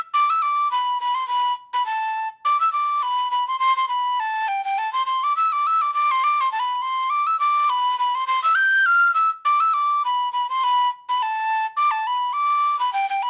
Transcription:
tin whistle
0.14 D6
0.30 E6
0.42 D6
0.71 B5
1.01 B5
1.15 C6
1.28 B5
1.73 B5
1.86 A5
2.45 D6
2.60 E6
2.73 D6
3.03 B5
3.31 B5
3.48 C6
3.59 C6
3.77 C6
3.89 B5
4.20 A5
4.48 G5
4.65 G5
4.78 A5
4.93 C6
5.06 C6
5.24 D6
5.37 E6
5.52 D6
5.67 E6
5.82 D6
5.94 D6
6.11 C6
6.24 D6
6.41 C6
6.52 A5
6.60 B5
6.82 C6
7.10 D6
7.27 E6
7.40 D6
7.70 B5
7.99 B5
8.15 C6
8.27 C6
8.44 E6
8.55 G6
8.86 F6
9.14 E6
9.45 D6
9.60 E6
9.74 D6
10.05 B5
10.32 B5
10.50 C6
10.64 B5
11.09 B5
11.22 A5
11.77 D6
11.91 A5
12.07 B5
12.33 D6
12.79 B5
12.93 G5
13.10 G5
13.23 B5

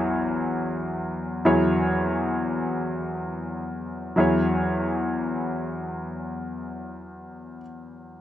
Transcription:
grand piano
Already playing: E2 F#3 E4 G#4 C#5
1.45 E2 F#3 E4 G#4 C#5
4.16 E2 F#3 E4 G#4
4.20 C#5

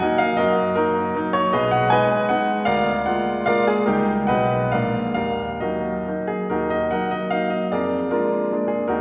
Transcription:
grand piano
0.00 F#3 A#3 D#4 A#4 D#5 F#5
0.18 F5
0.37 F#2 F#4 A#4 D#5
0.76 F#3 A#3 D#4 F#4 A#4
1.16 F#3 A#3 D#4
1.33 C#5
1.53 B1 G#4 B4 D#5
1.71 F#5
1.90 G#3 B3 D#4 B4 D#5 G#5
2.29 G#3 B3 D#4 F#5
2.65 D2 A#4 D5 F5
3.06 G#3 A#3 F4 F#5
3.46 G#3 A#3 F4 A#4 D5 F5
3.68 G#4
3.86 C#2 G3 A#3 D#4 G4 A#4
4.27 B1 G#3 D#4 B4 D#5 F#5
4.72 A#1 G#3 A#3 D4 A#4 D5 F5
5.14 D#2 A#4 F5
5.60 F#3 A#3 D#4 F#4 A#4 D#5
6.07 F#3 A#3 D#4
6.28 G#4
6.50 D#2 D#4 F#4 A#4
6.70 D#5
6.91 F#3 A#3 D#4 A#4 D#5 F#5
7.11 D#5
7.30 F#3 A#3 D#4 F5
7.50 D#5
7.72 F2 G#4 A#4 D5
8.11 G#3 A#3 D4 F4 A#4
8.52 G#3 A#3 D4
8.68 G#4
8.88 D#2 D#4 F#4 A#4

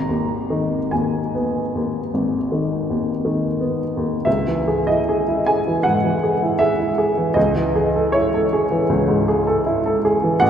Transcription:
upright piano
Already playing: G#1 A#5
0.09 D#2
0.50 D#3
0.91 D#2 G#5
1.35 B3
1.75 D#2
2.14 G#1
2.52 D#3
2.90 D#2
3.25 D#3
3.61 B3
3.97 D#2
4.25 C#2 E5
4.47 E3
4.68 G#4
4.87 E4 D#5
5.09 G#4
5.28 E4
5.46 G#4 G#5
5.67 E3
5.83 G#2 F#5
6.04 E3
6.23 G#4
6.42 E4
6.59 G#4 E5
6.80 E4
6.98 G#4
7.18 E3
7.34 C#2 D#5
7.56 E3
7.75 G#4
7.96 A4
8.12 E4 C#5
8.34 A4
8.53 G#4
8.71 E3
8.89 C#2
9.08 G#2
9.28 G#4
9.47 A4
9.66 E4
9.86 A4
10.05 G#4
10.23 E3
10.40 A1 F#5

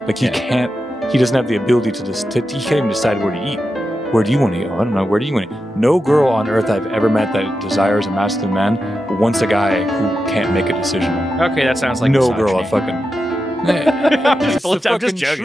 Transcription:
grand piano
Already playing: E5
0.08 A4
0.22 E4
0.31 D5
0.36 C4
0.49 A3 C5
0.63 A4
0.76 E4
0.90 C4
1.02 A3 D5
1.16 F4
1.32 D4
1.45 B3
1.57 A3 B4
1.73 F4
1.86 D4
2.00 B3
2.13 G#3
2.27 E4
2.40 B3
2.53 E4
2.65 G3 C#5
2.81 A4
2.94 E4
3.03 F5
3.08 A3
3.21 F3 E5
3.34 A4
3.49 D4
3.58 D5
3.63 A3
3.75 E3 C5
3.92 E4
4.05 D4 B4
4.20 G#3
4.33 A3 C4 E4 B4
4.92 E3 A4
5.51 A2
6.06 A2 C4
6.22 E5
6.35 C6
6.45 F4
6.50 E5
6.63 E4 C5
6.78 E5
6.92 C6
7.00 D4
7.05 E5
7.18 C4 A5
7.32 C6
7.46 D6
7.58 C6
7.71 A2 D4
7.86 F5
7.99 B5
8.13 F5
8.25 B3 B4
8.40 F5
8.52 B5
8.67 F5
8.81 G#2
8.95 E5
9.09 B5
9.22 E5
9.33 G2 E4
9.49 E5
9.62 A5
9.70 D4
9.75 E5
9.88 C#4 A4
10.04 E5
10.16 A5
10.25 E4
10.31 E5
10.44 F2 F4
10.60 D5
10.72 A5
10.82 D4
10.88 D5
11.01 E2 C4
11.16 E5
11.31 A5
11.45 E5
11.59 B3 A4
11.74 E5
11.90 A5
12.04 E5
12.17 E2
12.32 E5
12.47 G#5
12.61 E5
12.75 A2 C4
12.90 E5
13.04 A5
13.12 F4
13.17 E5
13.30 E4 A4
13.46 E5
13.59 A5
13.69 D4
13.73 E5
13.87 C4 A5
14.01 E5
14.14 F5
14.27 A5
14.40 A2 D4
14.55 D5

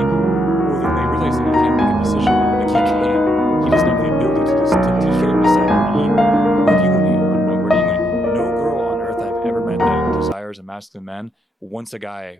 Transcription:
grand piano
Already playing: C#2 A#4
0.00 C#3
0.10 E3
0.23 F#3
0.36 F#4
0.47 E4
0.60 F#4
0.72 E4
0.84 D#2
0.96 B2
1.09 D#3
1.21 B3
1.33 F#4
1.45 D#4
1.54 F#4 A#5
1.69 B3
1.79 G#1 G#5
1.93 D#2
2.05 D#3
2.18 B3
2.27 F#4 F#5
2.41 D#4
2.53 B4
2.65 D#4
2.75 B4 F5
2.89 D#4
3.01 B4
3.14 D#4
3.27 F#4
3.38 B3
3.50 D#3
3.63 D#2
3.72 A#1 D#5
3.87 A#2
3.99 D#3
4.11 C#4
4.23 G4
4.36 D#4
4.48 C#5
4.60 D#4
4.72 B1
4.85 B2
4.97 D#3
5.09 B3
5.22 G#4
5.34 D#4
5.44 B4 A#5
5.59 D#4
5.68 G#1 G#5
5.83 G#2
5.95 D3
6.09 A#3
6.18 A#4 F5
6.33 D4
6.45 A#4
6.58 D4
6.67 F#2 D#5
6.83 F#3
6.95 D#3
7.08 A#3
7.21 A#4
7.34 D#4
7.47 A#4
7.60 D#4
7.71 A#1 D#5
7.85 F2
7.99 F3
8.12 A#3
8.24 A#4 D5
8.39 F4
8.52 A#4
8.66 F4
8.79 A#4
8.91 F4
9.04 A#4
9.17 F4
9.30 A#4
9.44 A#3
9.57 F3
9.69 F2
9.80 D#1 D#2 A#4 F#5 A#5
10.07 D#3 A#3 F#4

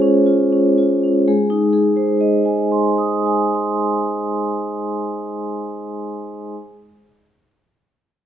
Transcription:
vibraphone
Already playing: G#3 C#4 F4 G#4 C5 C#5
0.02 C#4
0.26 F4
0.52 C#4
0.78 F4
1.04 C#4
1.28 G#3 G#4
1.50 D#4
1.73 G#4
1.97 C5
2.21 D#5
2.45 G#5
2.72 C6
2.98 D#6
3.26 G#5
3.55 C6

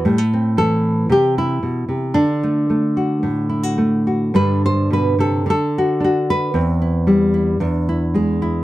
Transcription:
nylon-string guitar
0.05 A2 G3
0.18 A3
0.33 C4
0.57 E3 A4
1.09 C3 G4
1.38 E4
1.63 B2
1.88 C3
2.14 D3 D4
2.43 A3
2.70 A3
2.97 F#4
3.23 A2
3.49 E4
3.63 F#4
3.78 A3
4.07 F#4
4.34 G2 D3 G3 D4 B4
4.66 C5
4.91 B2 B4
5.19 C3 A4
5.46 D3
5.50 A4
5.78 F#4
6.00 D4
6.04 F#4
6.30 B4
6.54 E2 C4
6.82 E4
7.07 G3 E4
7.34 E4
7.60 E2 D4
7.89 E4
8.14 G#3 G#4
8.42 E4

